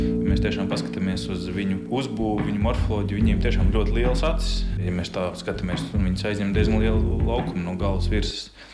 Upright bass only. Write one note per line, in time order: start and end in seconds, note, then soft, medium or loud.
0.00 0.26 A#1 loud
0.28 0.50 G1 loud
1.13 1.51 A1 loud
2.20 2.36 A#1 medium
2.79 3.17 G1 loud
3.21 4.66 F1 loud
4.70 4.86 G1 medium
5.53 5.70 A1 medium
6.13 6.51 G1 medium
6.55 6.93 F1 loud
6.95 7.17 E1 medium
7.80 8.18 F1 loud